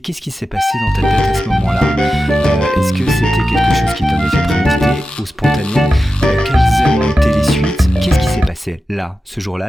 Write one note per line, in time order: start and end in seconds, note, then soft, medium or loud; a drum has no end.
0.56 0.70 G5 medium
0.71 1.00 A#5 medium
0.87 1.37 G1 medium
0.87 high conga soft
0.87 long guiro medium
1.02 1.08 D4 medium
1.02 1.08 G4 medium
1.02 1.08 A#4 medium
1.02 1.35 G5 medium
1.18 1.40 D4 medium
1.18 1.40 G4 soft
1.18 1.40 A#4 medium
1.18 high conga medium
1.18 short guiro medium
1.34 1.41 F5 medium
1.34 short guiro medium
1.50 1.75 A#1 medium
1.50 1.57 G5 medium
1.50 long guiro medium
1.66 1.95 F5 medium
1.66 high conga soft
1.81 2.06 D2 medium
1.81 1.87 D4 medium
1.81 1.87 G4 medium
1.81 1.87 A#4 medium
1.81 high conga medium
1.81 short guiro medium
1.97 2.08 D4 medium
1.97 2.08 G4 medium
1.97 2.08 C5 medium
1.97 2.27 F#5 medium
1.97 short guiro medium
2.13 2.63 D2 medium
2.13 high conga soft
2.13 long guiro medium
2.28 2.34 D4 medium
2.28 2.34 F#4 medium
2.28 2.34 A4 medium
2.28 2.54 D5 medium
2.44 2.66 D4 medium
2.44 2.66 F#4 medium
2.44 2.67 A4 medium
2.44 high conga medium
2.44 short guiro medium
2.60 2.89 C5 medium
2.60 short guiro medium
2.76 3.01 F#2 loud
2.76 long guiro medium
2.92 high conga soft
3.07 3.39 A1 medium
3.07 3.13 D4 medium
3.07 3.13 F#4 medium
3.07 3.13 A4 medium
3.07 3.24 A5 medium
3.07 high conga medium
3.07 short guiro medium
3.23 3.34 D4 medium
3.23 3.34 F#4 medium
3.23 3.34 A4 medium
3.23 3.56 A#5 medium
3.23 short guiro medium
3.39 3.89 A#1 medium
3.39 high conga soft
3.39 long guiro medium
3.54 3.60 D4 medium
3.54 3.60 F4 medium
3.54 3.60 A#4 medium
3.54 3.87 G5 medium
3.70 3.92 D4 medium
3.70 3.93 F4 medium
3.70 3.93 A#4 medium
3.70 high conga medium
3.70 short guiro medium
3.87 3.94 F5 medium
3.87 short guiro medium
4.02 4.27 D2 medium
4.02 4.17 G5 loud
4.02 long guiro medium
4.18 4.51 F5 medium
4.18 high conga soft
4.33 4.65 F2 medium
4.33 4.39 D4 medium
4.33 4.39 F4 medium
4.33 4.39 A#4 medium
4.33 high conga medium
4.33 short guiro medium
4.49 4.60 D4 medium
4.49 4.60 F4 soft
4.49 4.61 A#4 medium
4.49 4.64 F#5 medium
4.49 high conga medium
4.49 short guiro medium
4.65 4.77 D2 medium
4.65 4.75 D4 medium
4.65 4.75 F#4 medium
4.65 4.75 A4 medium
4.65 4.76 D5 medium
4.65 4.75 F#5 medium
4.65 4.75 A5 medium
4.65 high conga medium
4.65 long guiro medium
4.81 4.93 D2 medium
4.81 4.91 D4 medium
4.81 4.91 F#4 medium
4.81 4.91 A4 medium
4.81 4.91 D5 medium
4.81 4.91 F#5 medium
4.81 4.91 A5 medium
4.81 high conga medium
4.81 long guiro loud
5.43 5.56 D2 medium
5.43 5.54 D4 medium
5.43 5.54 F#4 medium
5.43 5.54 A4 medium
5.43 5.54 D5 medium
5.43 5.54 F#5 medium
5.43 5.54 A5 medium
5.43 high conga medium
5.43 long guiro medium
5.75 5.87 D2 medium
5.75 5.86 D4 medium
5.75 5.86 F#4 medium
5.75 5.86 A4 medium
5.75 5.85 D5 medium
5.75 5.85 F#5 medium
5.75 5.86 A5 medium
5.75 high conga medium
5.75 long guiro medium
5.91 6.42 G1 medium
5.91 bombo low medium
5.91 bombo rim medium
5.91 high conga soft
5.91 long guiro medium
6.22 6.44 D4 medium
6.22 6.45 G4 medium
6.22 6.45 A#4 medium
6.22 6.32 D5 medium
6.22 bombo rim medium
6.22 high conga medium
6.22 short guiro medium
6.33 6.43 D5 medium
6.38 bombo rim medium
6.38 short guiro medium
6.43 6.53 F5 medium
6.54 6.79 A#1 loud
6.54 6.68 G5 loud
6.54 bombo low medium
6.54 bombo rim medium
6.54 long guiro medium
6.70 6.94 G5 loud
6.70 high conga soft
6.85 7.11 D2 medium
6.85 7.07 D4 medium
6.85 7.08 G4 medium
6.85 7.08 A4 medium
6.85 bombo rim medium
6.85 high conga medium
6.85 short guiro medium
6.96 7.06 C5 medium
7.01 bombo rim medium
7.01 short guiro medium
7.07 7.12 D5 medium
7.17 7.67 D2 medium
7.17 7.46 D5 medium
7.17 bombo low medium
7.17 bombo rim medium
7.17 high conga soft
7.17 long guiro medium
7.48 7.70 D4 medium
7.48 7.70 F#4 medium
7.48 7.71 A4 medium
7.48 bombo rim medium
7.48 high conga medium
7.48 short guiro medium
7.64 bombo rim medium
7.64 short guiro medium
7.79 8.05 F#2 loud
7.79 bombo low medium
7.79 bombo rim medium
7.79 long guiro medium
7.96 8.10 D5 medium
7.96 high conga soft
8.11 8.36 A1 medium
8.11 8.33 D4 medium
8.11 8.34 F#4 medium
8.11 8.34 C5 medium
8.11 8.41 F#5 medium
8.11 bombo low medium
8.11 bombo rim medium
8.11 high conga medium
8.11 short guiro medium
8.27 bombo rim medium
8.27 short guiro medium
8.42 8.47 A#1 loud
8.42 bombo low medium
8.42 bombo rim medium
8.42 high conga soft
8.42 long guiro medium